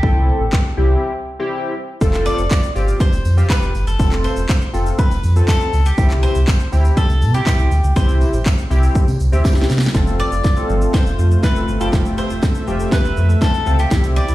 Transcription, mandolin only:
0.00 1.73 G4 medium
2.26 2.72 D5 loud
3.01 3.50 C5 loud
3.50 3.87 B4 loud
3.87 4.10 A4 medium
4.24 4.70 C5 medium
4.99 5.48 B4 medium
5.49 5.87 A4 medium
5.86 6.09 G4 medium
6.23 6.69 C5 medium
6.97 7.32 A4 medium
7.34 7.46 G4 medium
7.47 7.93 G4 medium
7.96 9.41 C5 medium
10.20 10.66 D5 loud
10.94 11.43 C5 loud
11.44 11.80 B4 loud
11.81 11.87 A4 medium
12.18 12.64 C5 medium
12.93 13.41 B4 medium
13.42 13.80 A4 medium
13.79 14.02 G4 medium
14.16 14.35 D5 medium

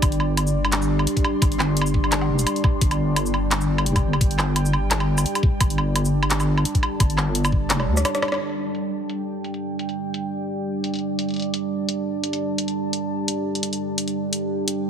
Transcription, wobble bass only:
0.02 1.06 G1 loud
1.42 2.31 G1 loud
2.29 2.45 F1 loud
2.81 3.88 G1 loud
3.86 4.02 F1 loud
4.04 4.20 G1 medium
4.21 5.25 G1 loud
5.60 6.64 G1 loud
7.00 7.72 G1 loud
7.70 7.89 F1 medium
7.87 8.05 D2 medium

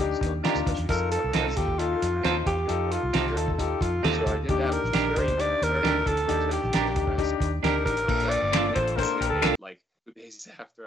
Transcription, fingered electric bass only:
0.00 0.13 D2 medium
0.21 0.40 D#2 medium
0.55 0.64 D2 medium
0.67 0.76 D#2 medium
0.78 0.87 E2 medium
0.89 1.16 F2 medium
1.24 1.33 C2 medium
1.35 1.53 C2 medium
1.57 1.93 D#2 medium
2.02 2.20 F2 medium
2.25 2.43 D#2 medium
2.46 2.65 E2 medium
2.69 2.97 F2 medium
3.03 3.12 C2 medium
3.15 3.37 C2 medium
3.37 3.73 D#2 medium
3.81 3.99 F2 medium
4.04 4.22 D#2 medium
4.26 4.45 D2 medium
4.49 4.76 D#2 loud
4.84 4.92 A#1 medium
4.94 5.12 A#1 medium
5.17 5.53 D2 medium
5.62 5.80 D#2 medium
5.84 6.02 D2 medium
6.06 6.25 D2 medium
6.30 6.57 D#2 medium
6.63 6.72 A#1 medium
6.74 6.97 A#1 medium
6.97 7.33 D2 medium
7.41 7.59 D#2 medium
7.63 7.86 D2 medium
7.86 8.04 A1 medium
8.08 8.36 A#1 medium
8.42 8.69 G1 medium
8.76 9.03 A1 medium
9.20 9.29 A#1 loud
9.32 9.41 D2 medium
9.43 9.52 C2 medium

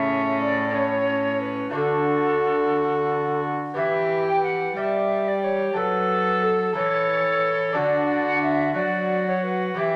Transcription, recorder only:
0.00 0.40 E5 medium
0.41 0.75 D5 medium
0.74 1.40 C#5 medium
1.41 1.74 B4 medium
1.75 3.40 A4 medium
3.76 4.23 E5 medium
4.28 4.42 G5 medium
4.43 4.76 F#5 medium
4.76 5.29 E5 medium
5.28 5.45 D5 medium
5.43 5.76 C#5 medium
5.76 6.44 B4 medium
6.42 6.75 A4 medium
6.75 7.76 C#5 loud
7.74 8.25 D5 medium
8.25 8.41 F#5 medium
8.41 8.74 E5 medium
8.75 9.25 D5 medium
9.27 9.45 C#5 medium
9.43 9.77 B4 medium
9.78 9.96 E5 medium

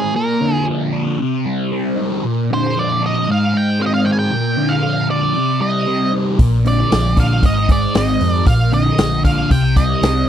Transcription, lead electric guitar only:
0.00 0.16 G#4 medium
0.16 0.64 A#4 medium
2.54 2.79 C5 medium
2.79 3.02 D5 medium
3.06 3.31 D#5 loud
3.32 3.57 F5 loud
3.57 3.80 G5 loud
3.82 3.86 F5 loud
3.86 3.93 D#5 medium
3.94 4.06 F5 loud
4.05 4.12 G5 loud
4.13 4.19 G#5 medium
4.19 4.72 G5 loud
4.69 5.06 F5 medium
5.10 5.61 D5 loud
5.62 6.10 D#5 medium
6.68 7.20 D5 medium
7.20 7.45 F5 medium
7.46 7.69 D#5 medium
7.72 7.97 D5 medium
7.97 8.32 D#5 medium
8.32 8.44 D5 medium
8.47 8.74 F5 medium
8.74 9.24 D#5 medium
9.25 9.49 F5 loud
9.51 9.75 G5 loud
9.77 10.25 D#5 medium

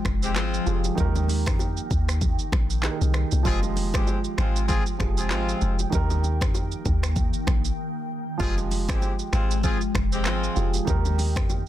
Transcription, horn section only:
0.23 0.33 G#3 medium
0.23 0.33 C4 medium
0.23 0.33 G4 loud
0.36 0.82 G#3 medium
0.36 0.82 C4 medium
0.36 0.82 F4 medium
3.45 3.59 C4 loud
3.45 3.59 F4 loud
3.45 3.59 G#4 loud
3.94 4.19 G#3 medium
3.94 4.19 C4 medium
3.94 4.19 G4 medium
4.38 4.62 G#3 medium
4.38 4.63 C4 medium
4.38 4.63 F4 loud
4.68 4.83 C4 medium
4.68 4.83 F4 medium
4.68 4.83 G#4 loud
5.18 5.28 C4 medium
5.18 5.28 F4 medium
5.18 5.28 G#4 medium
5.31 5.77 G#3 medium
5.31 5.77 C4 medium
5.31 5.77 F4 loud
8.40 8.54 C4 loud
8.40 8.54 F4 loud
8.40 8.54 G#4 loud
8.89 9.14 G#3 medium
8.89 9.14 C4 medium
8.89 9.14 G4 loud
9.33 9.57 G#3 medium
9.33 9.57 C4 medium
9.33 9.58 F4 medium
9.63 9.78 C4 medium
9.63 9.78 F4 medium
9.63 9.78 G#4 loud
10.13 10.23 G#3 medium
10.13 10.23 C4 medium
10.13 10.23 G4 medium
10.26 10.71 G#3 medium
10.26 10.71 C4 medium
10.26 10.71 F4 medium

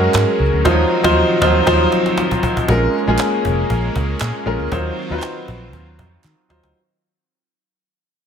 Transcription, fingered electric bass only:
0.14 0.24 G#2 medium
0.39 0.49 C#2 medium
0.53 0.61 D2 medium
0.65 0.83 D#2 loud
1.04 1.21 D#2 loud
1.41 1.59 D#2 medium
1.67 1.85 D#2 loud
2.68 2.86 A#1 loud
3.07 3.16 A#1 loud
3.45 3.62 F1 loud
3.70 3.87 A#1 medium
3.96 4.13 C#2 medium
4.21 4.30 A#2 medium
4.46 4.55 A#1 medium
4.59 4.68 D2 medium
4.72 4.89 D#2 loud
5.10 5.18 D#2 medium
5.48 5.73 A#1 medium
5.73 5.99 D#2 loud
5.99 6.16 F2 medium
6.24 6.34 D#3 loud
6.50 6.59 D#2 medium
6.63 6.71 D2 medium

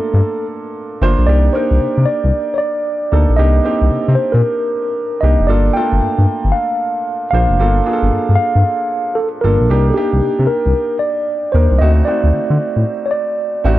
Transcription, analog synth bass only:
0.14 0.21 G2 medium
1.01 1.15 G1 medium
1.18 1.26 A#1 medium
1.28 1.49 C2 loud
1.71 1.79 C2 medium
1.81 1.87 C3 soft
1.97 2.05 C3 medium
2.24 2.31 C2 loud
3.12 3.26 D2 medium
3.29 3.37 A#1 medium
3.39 3.60 C2 loud
3.81 3.89 C2 medium
3.91 3.98 C3 soft
4.08 4.16 C3 medium
4.34 4.42 A#2 loud
5.23 5.36 C2 medium
5.39 5.47 F1 medium
5.49 5.70 G1 loud
5.92 6.00 G1 loud
6.02 6.08 G2 soft
6.18 6.26 G2 medium
6.44 6.52 G1 medium
7.33 7.46 A#1 loud
7.50 7.57 F1 medium
7.59 7.81 G1 loud
8.02 8.10 G1 loud
8.12 8.19 G2 soft
8.29 8.37 G2 medium
8.55 8.63 G2 loud
9.44 9.57 G1 medium
9.61 9.68 A#1 medium
9.70 9.91 C2 loud
10.13 10.21 C2 medium
10.39 10.47 C3 loud
10.66 10.73 C2 medium
11.54 11.68 D#2 medium
11.71 11.79 C2 medium
11.81 12.02 D2 loud
12.24 12.31 D2 medium
12.33 12.40 D3 soft
12.50 12.58 D3 loud
12.76 12.84 A2 medium
13.65 13.78 A1 medium

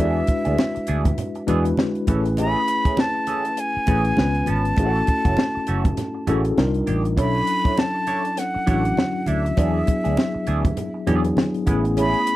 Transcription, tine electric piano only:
0.00 0.97 G#3 medium
0.00 0.97 D4 medium
0.00 0.97 E4 medium
0.00 0.97 F#4 medium
0.05 1.01 B4 medium
1.47 2.07 G#3 medium
1.47 2.07 D4 medium
1.47 2.07 E4 medium
1.47 2.08 F#4 medium
1.47 2.08 B4 medium
2.07 3.07 A3 medium
2.07 3.07 C#4 medium
2.07 3.07 E4 medium
2.07 3.08 G#4 medium
2.07 3.08 B4 medium
3.87 4.17 A3 medium
3.87 4.17 C#4 medium
3.87 4.18 E4 medium
3.87 4.18 G#4 medium
3.87 4.18 B4 medium
4.17 4.68 G#3 medium
4.17 4.68 B3 medium
4.17 4.69 C#4 medium
4.17 4.69 F4 medium
4.17 4.69 B4 medium
4.78 5.77 A3 medium
4.78 5.77 C#4 medium
4.78 5.78 E4 medium
4.78 5.78 F#4 medium
4.78 4.86 G#4 medium
4.86 5.81 A4 medium
6.28 6.58 C#4 medium
6.28 6.58 E4 medium
6.28 6.58 F#4 medium
6.28 6.58 G#4 medium
6.28 6.58 A4 medium
6.58 7.09 G3 medium
6.58 7.09 D4 medium
6.58 7.09 D#4 medium
6.58 7.09 F4 medium
6.58 7.09 A#4 medium
7.18 8.17 F#3 medium
7.18 8.17 C#4 medium
7.18 8.17 D4 medium
7.18 8.18 E4 medium
7.18 8.18 A4 medium
8.66 9.43 F#3 medium
8.66 9.43 C#4 medium
8.66 9.43 D4 medium
8.66 9.43 E4 medium
8.66 9.43 F#4 medium
9.57 10.57 F#3 medium
9.57 10.57 B3 medium
9.57 10.57 D4 medium
9.57 10.57 E4 medium
9.57 10.57 G#4 medium
11.07 11.67 F#3 medium
11.07 11.65 B3 medium
11.07 11.67 D4 medium
11.07 11.66 E4 medium
11.07 11.67 G#4 medium
11.66 12.35 A3 medium
11.66 12.35 B3 medium
11.66 12.35 C#4 medium
11.66 12.35 E4 medium
11.66 12.35 G#4 medium

